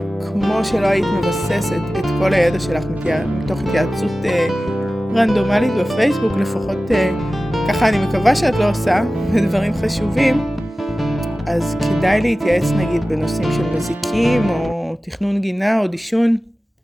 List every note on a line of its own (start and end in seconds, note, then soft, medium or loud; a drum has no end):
0.00 0.34 G2 loud
0.00 0.39 G2 medium
0.00 0.38 E3 medium
0.00 0.41 G3 medium
0.00 muted nylon-string guitar stroke medium
0.20 0.39 E4 soft
0.40 0.68 D2 loud
0.40 2.01 D3 medium
0.40 0.81 D3 medium
0.40 1.00 F3 medium
0.40 0.61 G3 medium
0.40 0.82 A3 medium
0.40 0.81 D4 medium
0.40 0.70 F4 medium
0.40 0.81 F4 medium
0.40 0.83 G4 loud
0.62 2.04 G3 medium
0.71 1.35 A1 medium
0.71 1.24 F4 medium
0.82 1.22 A3 soft
0.82 1.22 D4 soft
0.82 1.22 F4 soft
0.82 1.03 G4 loud
1.01 2.01 F3 medium
1.01 1.23 A#4 loud
1.23 1.49 A4 loud
1.23 muted nylon-string guitar stroke medium
1.30 1.33 D3 soft
1.30 1.33 A3 medium
1.30 1.34 D4 medium
1.30 1.34 F4 medium
1.34 1.37 D3 medium
1.34 1.38 A3 medium
1.34 1.38 D4 medium
1.34 1.38 F4 medium
1.38 2.01 A2 medium
1.38 1.42 D3 medium
1.38 1.42 A3 medium
1.38 1.43 D4 medium
1.38 1.43 F4 medium
1.42 1.97 A1 loud
1.42 1.62 D3 medium
1.42 1.62 A3 medium
1.42 1.63 D4 medium
1.42 1.63 F4 loud
1.50 1.63 A#4 loud
1.63 1.83 D3 soft
1.63 1.83 A3 medium
1.63 1.83 D4 medium
1.63 1.82 F4 medium
1.63 1.94 A4 loud
1.83 2.02 A3 soft
1.83 2.03 D4 soft
1.83 2.03 F4 soft
1.83 2.01 F4 soft
1.95 2.03 G4 medium
2.03 2.31 D2 loud
2.03 2.43 D3 medium
2.03 3.24 D3 medium
2.03 2.44 A3 medium
2.03 2.44 D4 medium
2.03 2.31 F4 loud
2.03 2.43 F4 medium
2.24 3.64 D4 medium
2.31 2.97 A1 medium
2.31 2.44 G4 medium
2.44 2.84 A3 soft
2.44 2.84 D4 soft
2.44 3.26 F4 medium
2.44 2.84 F4 medium
2.64 3.64 A3 medium
2.85 muted nylon-string guitar stroke medium
2.96 2.99 D3 soft
2.96 3.00 A3 medium
2.96 3.00 D4 medium
2.96 3.00 F4 medium
3.00 3.04 D3 medium
3.00 3.04 A3 medium
3.00 3.05 D4 medium
3.00 3.05 F4 medium
3.05 3.24 E2 medium
3.05 3.45 A2 medium
3.05 3.25 D3 medium
3.05 3.25 A3 medium
3.05 3.25 D4 medium
3.05 3.25 F4 medium
3.25 3.44 D2 medium
3.25 3.46 D3 medium
3.25 3.46 D3 soft
3.25 3.46 A3 soft
3.25 3.46 D4 medium
3.25 3.46 F4 medium
3.46 3.64 C#2 medium
3.46 3.66 C#3 medium
3.46 3.67 A3 soft
3.46 3.66 D4 soft
3.46 3.66 F4 soft
3.66 3.94 C2 loud
3.66 4.65 C3 medium
3.66 3.86 C3 medium
3.66 3.87 E3 medium
3.66 4.27 G3 soft
3.66 3.87 G3 medium
3.66 3.87 C4 medium
3.66 3.92 E4 medium
3.66 3.86 E4 medium
3.66 4.06 A4 medium
3.87 4.07 G3 soft
3.87 4.87 C4 medium
3.87 4.07 C4 soft
3.87 4.07 E4 soft
3.92 4.60 G2 medium
3.92 4.47 G4 medium
4.07 4.28 A4 medium
4.07 muted nylon-string guitar stroke medium
4.27 5.26 G3 medium
4.27 4.47 G3 soft
4.27 4.47 C4 soft
4.27 4.47 E4 medium
4.27 4.32 C5 loud
4.33 4.38 B4 medium
4.39 4.48 C5 loud
4.47 4.67 C3 medium
4.47 4.67 E3 medium
4.47 4.67 G3 medium
4.47 4.68 C4 medium
4.47 4.67 E4 medium
4.47 5.16 B4 loud
4.67 5.22 G2 loud
4.67 5.26 C3 medium
4.67 4.88 G3 soft
4.67 4.88 C4 soft
4.67 4.88 E4 medium
4.88 5.27 C4 medium
4.88 muted nylon-string guitar stroke medium
5.09 5.28 G3 soft
5.09 5.29 C4 soft
5.09 5.29 E4 medium
5.27 5.56 C2 loud
5.27 6.88 C3 medium
5.27 5.48 C3 medium
5.27 5.49 E3 medium
5.27 5.49 G3 medium
5.27 5.49 C4 medium
5.27 5.48 E4 medium
5.27 5.68 B4 medium
5.49 5.69 G3 soft
5.49 5.69 C4 soft
5.49 6.89 E4 medium
5.49 5.69 E4 soft
5.56 6.23 G2 medium
5.56 6.10 A4 medium
5.69 5.90 B4 medium
5.69 muted nylon-string guitar stroke medium
5.89 6.10 G3 soft
5.89 6.89 C4 medium
5.89 6.10 C4 medium
5.89 6.09 E4 medium
5.89 6.10 D5 loud
6.10 6.30 C3 medium
6.10 6.30 E3 medium
6.10 6.30 G3 medium
6.10 6.31 C4 medium
6.10 6.30 E4 medium
6.10 6.78 C5 loud
6.30 6.85 G2 loud
6.30 6.89 G3 medium
6.30 6.51 G3 soft
6.30 6.51 C4 soft
6.30 6.51 E4 medium
6.51 muted nylon-string guitar stroke medium
6.72 6.92 G3 soft
6.72 6.92 C4 soft
6.72 6.91 E4 soft
6.72 6.90 G4 medium
6.90 7.18 D2 loud
6.90 8.51 D3 medium
6.90 7.11 D3 medium
6.90 7.50 F3 medium
6.90 7.10 G3 medium
6.90 7.12 A3 medium
6.90 7.12 D4 medium
6.90 7.18 F4 medium
6.90 7.12 F4 medium
6.90 7.33 A4 loud
7.11 8.54 G3 medium
7.11 7.32 A3 soft
7.11 7.32 D4 soft
7.11 7.32 F4 soft
7.19 7.85 A1 medium
7.19 7.73 F4 medium
7.33 7.53 G4 loud
7.33 muted nylon-string guitar stroke medium
7.51 8.51 F3 medium
7.51 7.73 A3 soft
7.51 7.73 D4 soft
7.51 7.73 F4 medium
7.51 7.73 A#4 loud
7.73 7.93 D3 medium
7.73 7.93 A3 medium
7.73 7.93 D4 medium
7.73 7.93 F4 medium
7.73 7.93 A4 loud
7.92 8.48 A1 loud
7.92 8.51 A2 medium
7.92 8.13 A3 soft
7.92 8.13 D4 soft
7.92 8.13 F4 medium
7.92 8.13 G4 loud
8.14 8.32 G4 loud
8.14 muted nylon-string guitar stroke medium
8.33 8.54 A3 soft
8.33 8.54 D4 soft
8.33 8.53 F4 soft
8.33 8.52 G4 loud
8.53 8.81 A1 loud
8.53 9.56 A2 medium
8.53 8.74 E3 medium
8.53 8.74 A3 medium
8.53 8.75 C#4 medium
8.53 8.73 E4 medium
8.53 10.16 A4 loud
8.75 8.94 A3 soft
8.75 8.94 C#4 soft
8.75 8.94 E4 soft
8.84 9.48 E2 medium
8.95 9.96 C#4 medium
8.95 muted nylon-string guitar stroke medium
9.15 10.14 E3 medium
9.15 9.35 A3 soft
9.15 9.35 C#4 soft
9.15 9.35 E4 medium
9.35 9.55 E3 medium
9.35 9.55 A3 medium
9.35 9.55 C#4 medium
9.35 9.54 E4 medium
9.55 9.74 E1 medium
9.55 10.17 E2 medium
9.55 9.75 A3 soft
9.55 9.76 C#4 soft
9.55 9.75 E4 medium
9.75 9.94 G1 medium
9.75 10.15 A3 medium
9.75 muted nylon-string guitar stroke medium
9.96 10.14 A1 medium
9.96 10.17 A3 soft
9.96 10.15 C#4 medium
9.96 10.17 C#4 soft
9.96 10.17 E4 medium
10.16 10.44 A1 medium
10.16 10.37 D3 medium
10.16 10.57 D3 medium
10.16 10.37 A3 medium
10.16 10.57 A3 medium
10.16 10.37 D4 medium
10.16 10.58 D4 medium
10.16 10.36 E4 medium
10.16 10.57 E4 medium
10.38 10.57 A3 soft
10.38 10.57 D4 medium
10.38 10.57 E4 medium
10.47 10.66 A1 medium
10.58 10.78 A3 soft
10.58 10.78 D4 soft
10.58 10.78 E4 medium
10.58 muted nylon-string guitar stroke medium
10.79 10.98 A3 medium
10.79 10.99 A3 soft
10.79 10.98 D4 medium
10.79 10.99 D4 soft
10.79 10.98 E4 medium
10.89 11.16 A1 medium
10.98 11.18 D3 medium
10.98 11.18 A3 medium
10.98 11.18 D4 medium
10.98 11.17 E4 medium
10.98 muted nylon-string guitar stroke medium
11.18 11.37 A1 medium
11.18 11.59 D3 medium
11.18 11.38 A3 soft
11.18 11.59 A3 medium
11.18 11.38 D4 medium
11.18 11.60 D4 medium
11.18 11.38 E4 medium
11.18 11.60 E4 medium
11.39 11.75 A1 loud
11.39 muted nylon-string guitar stroke medium
11.60 11.79 A3 medium
11.60 11.80 A3 soft
11.60 11.80 D4 medium
11.60 11.80 D4 soft
11.60 11.79 E4 medium
11.60 11.80 E4 medium
11.80 12.07 A1 loud
11.80 11.99 D3 medium
11.80 12.20 D3 medium
11.80 11.99 A3 medium
11.80 12.20 A3 medium
11.80 12.00 D4 medium
11.80 12.20 D4 medium
11.80 11.99 E4 loud
11.80 12.19 E4 medium
12.00 12.19 A3 soft
12.00 12.20 D4 medium
12.00 12.20 E4 medium
12.11 12.29 A1 medium
12.21 12.41 A3 soft
12.21 12.40 D4 soft
12.21 12.40 E4 medium
12.21 muted nylon-string guitar stroke medium
12.40 12.61 A3 medium
12.40 12.61 A3 soft
12.40 12.61 D4 medium
12.40 12.60 E4 medium
12.51 12.78 A1 loud
12.61 12.81 D3 loud
12.61 12.81 A3 loud
12.61 12.81 D4 medium
12.61 12.80 E4 loud
12.61 muted nylon-string guitar stroke medium
12.81 13.00 A1 loud
12.81 13.21 D3 medium
12.81 13.21 A3 medium
12.81 13.01 A3 medium
12.81 13.21 D4 medium
12.81 13.01 D4 medium
12.81 13.01 E4 medium
12.81 13.21 E4 medium
13.01 13.38 A1 loud
13.01 muted nylon-string guitar stroke medium
13.22 13.42 A3 soft
13.22 13.42 A3 medium
13.22 13.42 D4 soft
13.22 13.42 D4 medium
13.22 13.41 E4 soft
13.22 13.42 E4 medium
13.43 13.70 A#1 loud
13.43 13.62 D3 medium
13.43 13.62 A3 loud
13.43 13.62 D4 medium
13.43 13.61 F4 loud
13.43 muted nylon-string guitar stroke medium
13.63 13.82 A3 soft
13.63 13.82 D4 medium
13.63 13.82 F4 medium
13.70 13.91 A#1 medium
13.70 13.73 F3 medium
13.70 13.74 A3 medium
13.70 13.74 D4 medium
13.70 13.74 F4 medium
13.75 13.78 F3 medium
13.75 13.78 A3 medium
13.75 13.79 D4 medium
13.75 13.79 F4 medium
13.79 13.83 F3 medium
13.79 13.83 A3 medium
13.79 13.83 D4 medium
13.79 13.83 F4 medium
13.83 14.23 F3 medium
13.83 14.23 A3 medium
13.83 14.23 D4 medium
13.83 14.24 F4 medium
13.83 muted nylon-string guitar stroke medium
14.03 14.23 A3 medium
14.03 14.23 D4 medium
14.03 14.23 F4 medium
14.14 14.41 A#1 medium
14.23 14.43 D3 medium
14.23 14.43 F3 medium
14.23 14.43 A3 medium
14.23 14.44 D4 medium
14.23 14.43 F4 medium
14.44 14.62 A#1 loud
14.44 14.64 A3 medium
14.44 14.63 A3 medium
14.44 14.64 D4 medium
14.44 14.63 F4 medium
14.44 14.64 F4 medium
14.64 14.73 A#1 loud
14.64 muted nylon-string guitar stroke medium